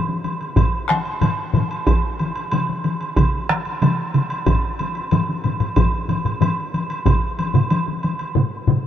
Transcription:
0.08 taiko high soft
0.24 taiko high soft
0.24 high woodblock soft
0.41 taiko high soft
0.41 high woodblock soft
0.56 taiko medium
0.56 taiko low-mid medium
0.56 taiko high medium
0.56 high woodblock soft
0.89 taiko rim medium
0.89 taiko high soft
0.89 high woodblock soft
1.05 taiko high soft
1.05 high woodblock soft
1.21 taiko low-mid medium
1.21 taiko high medium
1.21 high woodblock soft
1.39 taiko high soft
1.53 taiko low-mid medium
1.53 taiko high medium
1.53 high woodblock soft
1.71 taiko high soft
1.71 high woodblock soft
1.87 taiko loud
1.87 taiko high medium
1.87 high woodblock soft
2.04 taiko high soft
2.19 taiko high soft
2.19 high woodblock soft
2.36 taiko high soft
2.36 high woodblock soft
2.52 taiko mid loud
2.52 taiko high medium
2.52 high woodblock soft
2.69 taiko high soft
2.84 taiko high medium
2.84 high woodblock soft
3.01 taiko high soft
3.01 high woodblock soft
3.16 taiko medium
3.16 taiko mid medium
3.16 taiko high medium
3.16 high woodblock soft
3.34 taiko high soft
3.49 taiko rim medium
3.49 taiko high soft
3.49 high woodblock soft
3.65 taiko high soft
3.65 high woodblock soft
3.82 taiko mid medium
3.82 taiko high medium
3.82 high woodblock soft
3.99 taiko high soft
4.14 taiko mid medium
4.14 taiko high medium
4.14 high woodblock soft
4.30 taiko high soft
4.30 high woodblock soft
4.46 taiko loud
4.46 taiko low-mid medium
4.46 taiko high medium
4.46 high woodblock soft
4.79 taiko high medium
4.79 high woodblock soft
4.95 taiko high soft
4.95 high woodblock soft
5.11 taiko low-mid medium
5.11 taiko high medium
5.11 high woodblock soft
5.29 taiko high soft
5.44 taiko low-mid medium
5.44 taiko high medium
5.44 high woodblock soft
5.60 taiko low-mid medium
5.60 taiko high soft
5.60 high woodblock soft
5.76 taiko medium
5.76 taiko low-mid medium
5.76 taiko high medium
5.76 high woodblock medium
5.93 taiko high soft
6.09 taiko low-mid medium
6.09 taiko high soft
6.09 high woodblock soft
6.25 taiko low-mid medium
6.25 high woodblock soft
6.41 taiko low-mid medium
6.41 taiko high medium
6.41 high woodblock medium
6.58 taiko high soft
6.74 taiko high soft
6.74 high woodblock soft
6.90 taiko high soft
6.90 high woodblock soft
7.05 taiko loud
7.05 taiko low-mid medium
7.05 taiko mid medium
7.05 taiko high medium
7.05 high woodblock soft
7.22 taiko high soft
7.39 taiko high soft
7.39 high woodblock soft
7.54 taiko low-mid medium
7.54 taiko mid medium
7.54 high woodblock soft
7.70 taiko high medium
7.70 high woodblock soft
7.88 taiko high soft
8.03 taiko high medium
8.03 high woodblock soft
8.19 taiko high soft
8.19 high woodblock soft
8.35 taiko low-mid medium
8.35 taiko mid medium
8.67 taiko low-mid medium
8.67 taiko mid medium

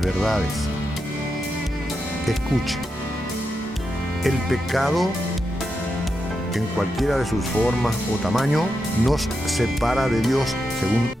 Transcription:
0.00 1.40 D2 medium
0.00 1.40 A2 soft
0.00 0.12 C3 medium
0.00 1.89 D3 medium
0.00 0.92 F#3 medium
0.00 0.12 G3 soft
0.00 0.93 A3 soft
0.00 0.12 C4 soft
0.00 0.13 E4 medium
0.00 3.73 F#4 medium
0.00 3.73 A4 medium
0.00 1.89 D5 medium
0.00 6.96 A5 medium
0.00 kick medium
0.00 crash medium
0.04 0.55 B3 medium
0.04 0.93 D4 soft
0.04 0.93 F#4 medium
0.27 0.73 A3 soft
0.50 1.00 A3 medium
0.50 1.18 D4 medium
0.50 closed hi-hat medium
0.73 1.43 A3 medium
0.96 1.86 F#3 medium
0.96 1.86 A3 medium
0.96 1.86 D4 medium
0.96 1.93 D4 medium
0.96 2.82 F#4 medium
0.96 1.86 F#4 medium
0.96 cross-stick medium
0.96 closed hi-hat medium
1.19 1.65 D4 soft
1.43 2.33 E2 medium
1.43 2.14 A3 soft
1.43 closed hi-hat soft
1.66 2.36 D4 soft
1.66 kick medium
1.90 3.75 D3 medium
1.90 2.79 F#3 medium
1.90 2.79 A3 medium
1.90 2.86 C4 medium
1.90 2.79 D4 soft
1.90 2.80 A4 medium
1.90 closed hi-hat medium
2.14 2.59 A3 soft
2.36 3.26 D2 medium
2.36 3.05 D4 soft
2.36 kick medium
2.36 closed hi-hat medium
2.60 3.29 A3 soft
2.83 3.72 F#3 medium
2.83 3.72 A3 medium
2.83 3.33 B3 medium
2.83 3.72 D4 medium
2.83 3.86 F#4 medium
2.83 3.73 A4 medium
2.83 cross-stick loud
2.83 closed hi-hat medium
3.06 3.51 D4 soft
3.29 4.00 A3 medium
3.29 3.79 A3 medium
3.29 closed hi-hat medium
3.53 3.86 D4 soft
3.76 5.11 F2 medium
3.76 5.12 C3 medium
3.76 5.60 F3 medium
3.76 6.96 F3 medium
3.76 4.65 A3 medium
3.76 4.65 C4 medium
3.76 5.16 C4 medium
3.76 4.65 E4 medium
3.76 4.65 F4 medium
3.76 11.14 A4 medium
3.76 kick loud
3.76 closed hi-hat medium
4.00 4.45 A3 soft
4.23 4.91 C4 medium
4.23 closed hi-hat soft
4.46 5.14 A3 soft
4.68 5.57 A3 medium
4.68 5.57 C4 medium
4.68 6.51 E4 medium
4.68 5.57 E4 medium
4.68 5.57 G4 medium
4.68 cross-stick loud
4.68 closed hi-hat loud
4.92 5.37 C4 soft
5.14 6.96 F2 medium
5.14 5.83 A3 medium
5.14 5.58 D5 medium
5.14 closed hi-hat medium
5.37 6.07 C4 medium
5.37 kick medium
5.60 7.09 F3 medium
5.60 6.49 A3 medium
5.60 6.49 C4 medium
5.60 6.08 E4 medium
5.60 6.08 F4 medium
5.60 5.83 E5 medium
5.60 closed hi-hat medium
5.84 6.28 A3 medium
5.84 6.06 F5 medium
6.07 6.74 C4 medium
6.07 6.30 G4 medium
6.07 6.29 B4 medium
6.07 6.50 E5 medium
6.07 kick medium
6.07 closed hi-hat medium
6.29 7.08 A3 medium
6.29 6.73 A4 medium
6.29 6.74 C5 medium
6.52 8.38 E4 medium
6.52 6.96 F5 medium
6.52 cross-stick loud
6.52 closed hi-hat medium
6.75 7.91 C4 soft
6.75 7.20 F4 soft
6.75 7.20 A4 soft
6.97 8.82 C2 medium
6.97 8.35 G2 medium
6.97 8.32 C3 medium
6.97 8.31 G3 medium
6.97 11.14 G3 medium
6.97 8.32 E4 medium
6.97 8.32 G4 loud
6.97 7.42 G5 medium
6.97 11.13 C6 medium
6.97 kick medium
6.97 closed hi-hat medium
7.44 9.30 C3 medium
7.44 7.94 B3 medium
7.44 closed hi-hat medium
7.68 8.13 G3 soft
7.91 9.34 A3 medium
7.91 8.60 C4 medium
7.91 closed hi-hat medium
8.14 8.84 G3 medium
8.37 9.27 G3 medium
8.37 9.27 C4 medium
8.37 9.27 E4 medium
8.37 10.25 E4 medium
8.37 9.27 G4 medium
8.37 cross-stick loud
8.37 closed hi-hat medium
8.61 9.07 C4 soft
8.84 9.74 E2 medium
8.84 9.54 G3 medium
8.84 closed hi-hat medium
9.08 9.77 C4 medium
9.08 kick medium
9.30 11.14 C3 medium
9.30 10.20 G3 medium
9.30 10.20 C4 medium
9.30 10.27 D4 loud
9.30 10.20 E4 medium
9.30 10.20 F#4 medium
9.30 closed hi-hat medium
9.55 10.00 G3 medium
9.77 10.67 C2 medium
9.77 10.47 C4 medium
9.77 kick medium
9.77 closed hi-hat medium
10.02 10.69 G3 medium
10.24 11.14 G3 medium
10.24 11.14 C4 medium
10.24 11.14 E4 medium
10.24 11.14 A4 medium
10.24 cross-stick loud
10.24 closed hi-hat medium
10.70 11.14 G3 medium
10.70 closed hi-hat medium
10.95 11.14 C4 medium

